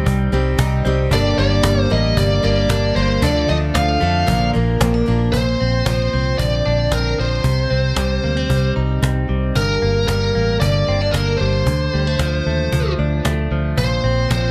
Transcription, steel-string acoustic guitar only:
Already playing: G3 C4 D#4 G4
0.32 G3 C4 D#4 G4
0.58 G3 C4 D#4 G4
0.85 G3 C4 D#4 G4
1.12 G2 D3 G3 A#3 D4 G4
1.38 G3 A#3 D4 G4
1.90 G3 A#3 D4 G4
2.43 G3 A#3 D4 G4
2.69 G3 A#3 D4 G4
2.96 G3 A#3 D4 G4
3.22 D3 F3 D4 F4 A4
3.48 F3 D4 F4 A4
4.00 F3 D4 F4 A4
4.27 A#2 D3 F3 A#3 D4 A#4
4.54 F3 A#3 D4 A#4
4.81 F3 A#3 D4 A#4
5.06 F3 A#3 D4 A#4

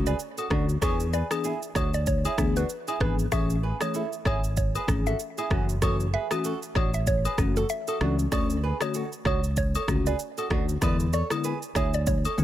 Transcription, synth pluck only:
0.07 D5
1.13 D5
1.76 C#5
1.94 D5
2.07 C#5
2.57 B4
3.01 B4
3.32 E5
3.82 C#5
4.26 C#5
4.57 C#5
5.07 E5
6.14 E5
6.76 C#5
6.94 E5
7.07 C#5
7.57 A4
7.70 E5
8.32 D5
8.82 C#5
9.26 C#5
9.58 C#5
10.07 D5
11.14 D5
11.76 C#5
11.94 D5
12.07 C#5

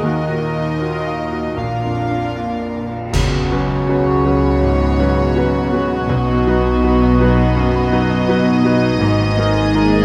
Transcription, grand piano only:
0.03 D#2
0.29 A#2
0.54 F4
0.81 F#4
1.06 F5
1.31 F#4
1.57 A#1
1.84 F2
2.10 D4
2.36 F4
2.61 D5
2.88 F4
3.13 C#2
3.51 F#3 C#4 B4
3.89 F#3 C#4 B4
4.25 F#3 C#4 B4
4.63 G#2
4.99 F#3 C#4 B4
5.36 F#3 C#4 B4
5.73 F#3 C#4 B4
6.10 B1
6.47 F#3 D#4 B4
6.84 F#3 D#4 B4
7.20 F#3 D#4 B4
7.56 F#2
7.92 F#3 D#4 B4
8.29 F#3 D#4 B4
8.65 F#3 D#4 B4
9.01 G#2
9.38 G#3 D#4 A#4
9.74 G#3 D#4 A#4

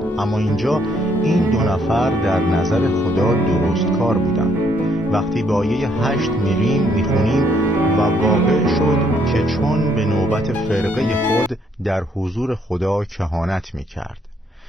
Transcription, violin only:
0.01 F#4
0.47 A4
1.82 G4
2.73 F#4
3.17 E4
3.64 D4
4.10 C#4
4.56 A3
4.79 B3
5.04 C#4
5.41 D4
5.51 D4
5.96 F#4
6.41 F#4
6.86 E4
7.31 A4
7.75 G4
8.20 F#4
8.66 C#4
9.12 E4
9.59 E4
10.05 E4
10.30 E5
10.54 G#5
10.68 F#5
11.02 E5
11.24 A5

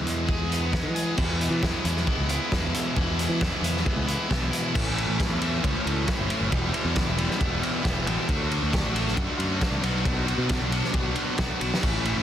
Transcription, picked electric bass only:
0.04 E2
0.83 E3
1.18 E2
1.50 E3
1.63 E2
1.85 E2
2.17 C#2
2.52 E2
2.97 E2
3.29 E3
3.41 E2
3.61 E2
3.96 C#2
4.30 B1
4.75 A1
5.08 A1
5.30 E2
5.64 C#2
5.86 C#2
6.19 F#1
6.41 F#1
6.53 E1
6.85 E2
7.07 E1
7.41 E1
7.85 E1
8.06 A1
8.29 D2
8.62 D2
8.84 A1
9.17 F#2
9.38 F#2
9.71 C2
9.83 B1
10.38 B2
10.60 B1
10.94 B1
11.39 B1
11.61 B1
11.83 A1
12.16 A1

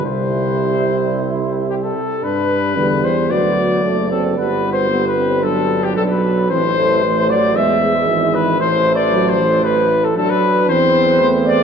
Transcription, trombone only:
0.04 C3
2.23 G3
2.77 D3
3.04 E3
3.31 F#3
4.38 G3
4.91 G3
5.43 F#3
6.51 E3
7.03 A3
7.56 G#3
8.08 E3
8.59 E3
9.11 F#3
9.38 E3
9.64 E3
10.16 F#3
10.69 E3
11.20 A3

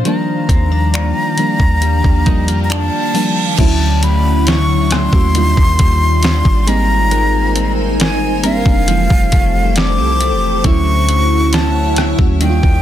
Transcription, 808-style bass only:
0.49 D#2
1.60 D#2
2.05 D#2
2.49 F2
3.59 D2
5.13 D#2
5.57 D#2
5.80 D#2
6.45 G#1
8.22 G1
8.66 F1
9.11 F1
9.33 F1
9.98 C2
10.32 F1
10.65 D2
12.19 D#2
12.63 D#2

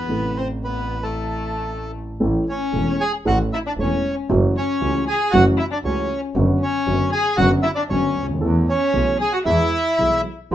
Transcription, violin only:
Already playing: B3
0.38 C4
0.64 B3
1.03 A3
2.51 C#4
3.02 G#4
3.27 F#4
3.54 E4
3.67 D4
3.80 C#4
4.55 C#4
5.08 G#4
5.31 F#4
5.57 E4
5.71 D4
5.84 C#4
6.60 C#4
7.12 G#4
7.37 F#4
7.63 E4
7.76 D4
7.89 C#4
8.69 C#4
9.19 G#4
9.34 F#4
9.46 E4

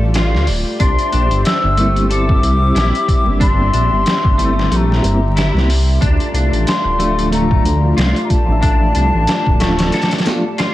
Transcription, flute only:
0.80 C6
1.46 E6
2.11 D6
3.41 C6
4.72 A#5 C6
6.67 C6
7.33 A#5
8.24 A#5
8.31 A5

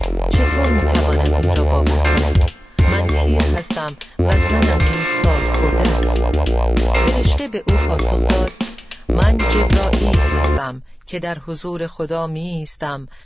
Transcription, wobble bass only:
Already playing: F1
0.34 D2
0.51 D2
0.82 D2
1.43 F2
1.56 D2
2.17 D2
2.35 F2
2.79 F2
3.09 D2
4.19 F2
4.49 D2
5.24 A#1
5.41 A#1
5.72 A#1
6.33 D2
6.46 A#1
7.07 A#1
7.25 D2
7.69 D2
7.99 A#1
9.09 A#1
9.39 A#1
9.70 A#1
10.01 A#1
10.14 D2
10.31 D2

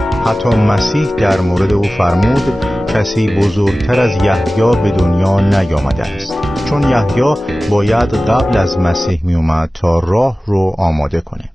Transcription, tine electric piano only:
0.00 F#3 C#4 E4 A#4
0.51 F#3 C#4 E4 A#4
0.77 F#3 B3 D#4 A#4
2.08 F#3 B3 D#4 A#4
2.60 F#3 B3 D#4 A#4
2.86 G3 C4 E4 A4
3.92 F#3 C4 D4 A4
4.19 F#3 C4 D4 A4
4.72 F#3 C4 D4 A4
4.99 E3 B3 D4 G4
6.29 E3 B3 D4 F#4
6.36 G4
6.82 E3 B3 D4 G4
7.08 F#3 B3 D#4 G#4
8.14 F3 B3 C#4 G#4
8.41 F3 B3 C#4 F#4
8.48 G#4
8.93 F3 B3 C#4 G#4

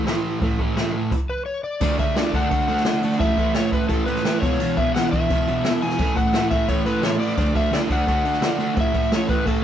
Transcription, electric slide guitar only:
1.30 B4
1.46 C#5
1.64 D5
2.00 E5
2.17 D5
2.35 F#5
3.20 E5
3.56 C#5
3.74 B4
3.89 A4
4.06 B4
4.41 C#5
4.77 E5
4.95 F#5
5.11 E5
5.82 G#5
6.17 F#5
6.51 E5
6.68 C#5
6.86 B4
7.03 C#5
7.20 D5
7.56 E5
7.75 D5
7.92 F#5
8.80 E5
9.15 C#5
9.30 B4
9.48 A4

